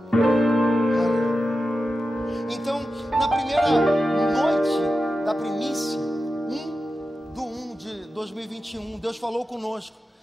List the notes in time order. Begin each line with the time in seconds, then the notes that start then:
Already playing: F#3 C#4 F4 G#4 A#4
0.13 A#2 A#3
0.18 C#4 A4
0.23 D4 C5
3.12 A5
3.31 G5
3.57 F5
3.65 D#3
3.71 A#3
3.76 F4
3.81 G4
3.86 D5